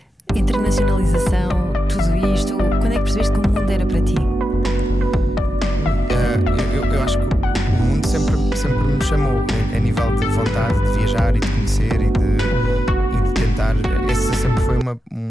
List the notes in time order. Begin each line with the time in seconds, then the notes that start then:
0.29 G1 G3 B3 D4 G4, kick
0.54 B4
0.66 G1
0.78 G1 B4
1.02 G1
1.14 B4
1.26 G1, kick
1.50 G1 D5, kick
1.75 G1 D5
1.99 G1 E5
2.23 G1 G3 B3 D4 G4 D5
2.59 G1 D5
2.71 G1 E5
2.95 G1 D5
3.20 G1 D5
3.44 G1, kick
3.56 D5
3.68 G1 G3 B3 D4 F#4
3.92 G1
4.16 F#1 A3 B3 D4 F#4, kick
4.41 B4
4.53 F#1
4.65 F#1 B4, snare
4.89 F#1
5.01 B4
5.13 F#1, kick
5.37 F#1 D5, kick
5.62 F#1 D5, snare
5.86 F#1 E5
6.10 F#1 A3 B3 D4 F#4 D5
6.22 mid tom
6.34 mid tom
6.46 F#1 E5
6.58 F#1 D5, snare
6.83 F#1 E5
7.07 F#1 D5
7.31 F#1, kick
7.43 F#5
7.55 F#1, snare
7.67 mid tom
7.79 F#1 A3 B3 D4 E4
8.04 G1 G3 B3 D4 G4, kick, crash
8.28 G1, kick
8.52 G1 B4, snare
8.64 mid tom
8.76 G1
9.00 G1 G4, kick
9.25 G1
9.49 G1, snare
9.73 G1
9.97 G1 G3 B3 D4 G4, kick
10.21 G1 A4
10.46 G1 B4, snare
10.58 mid tom
10.70 G1, kick
10.94 G1
11.18 G1, kick
11.42 G1, snare
11.67 G1
11.91 F#1 A3 B3 D4 F#4, kick
12.15 F#1, kick
12.39 F#1 B4, snare
12.51 mid tom
12.63 F#1
12.88 F#1 F#4, kick
13.12 F#1
13.36 F#1, snare
13.60 F#1
13.84 F#1 A3 B3 D4 F#4, kick
14.08 F#1 A4
14.32 F#1 A4, snare
14.45 mid tom
14.57 F#1, kick